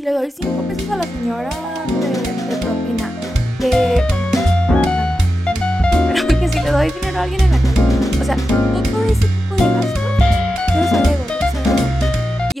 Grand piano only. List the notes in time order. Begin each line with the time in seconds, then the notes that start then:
0.40 F2 F3 A#3
0.44 D#4 C5
1.39 D#5
1.51 F5
1.64 G#5
1.77 A#5
1.84 C3 F#3
1.90 A#3 D#4
1.95 C5
2.26 F#5
2.39 F5
2.51 D#5
2.62 F2 F3 A3 D#4 C5
3.00 F5
3.17 D#5
4.68 F3 A#3 C#4 D#4 F#4
5.91 A#3 C#4 D#4 F4 F#4
7.76 G#3 A#3 C4 C#4 F4
8.49 G#3 A#3 C4 C#4 F4
9.58 F#3 A#3 C#4 D#4 F4
10.91 G#3 A#3 C4 C#4 F4
11.65 G#3 A#3 C4 C#4 F4